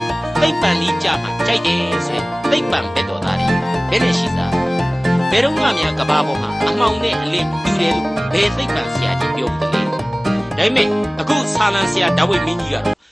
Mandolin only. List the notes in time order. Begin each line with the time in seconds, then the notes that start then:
0.35 A#3 F4 D#5 A#5
0.87 A#3 F4 D#5 A#5
1.39 A#3 F4 D5 A#5
1.91 A#3 F4 D5 A#5
2.43 A#3 F4 D5 A#5
2.95 A#3 F4 D5 A#5
3.47 C4 F4 C5 A5
3.99 C4 F4 C5 A5
4.52 C4 F4 C5 A5
5.04 C4 F4 C5 A5
5.56 C4 G#4 D#5 G#5
6.08 C4 G#4 D#5 G#5
6.60 C4 G#4 D#5 G#5
7.12 C4 G#4 D#5 G#5
7.64 A#3 F4 D#5 G5
8.16 A#3 F4 D#5 G5
8.68 A#3 F4 D#5 A#5
9.20 A#3 F4 D#5 A#5
9.72 A#3 G4 D#5 G5
10.24 A#3 G4 D#5 G5
10.76 C4 G#4 D#5 G#5
11.28 C4 G#4 D#5 G#5
11.80 A#3 F4 D5 A#5
12.32 A#3 F4 D5 A#5
12.85 C4 G#4 D#5 G#5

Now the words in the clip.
သိပ္ပံနီးကြမှာကြိုက်တယ်ဆိုတဲ့သိပ္ပံဘက်တော်သားတွေဘယ်နဲ့ရှိစားဘယ်တော့မှများကဘာပေါ်မှာအမှောင်နဲ့အလင်းတူတယ်လို့ဘယ်သိပ္ပံဆရာကြီးပြောဘူးတလေဒါပေမဲ့အခုဆာလံဆရာဒါဝိဒ်မင်းကြီးကတော့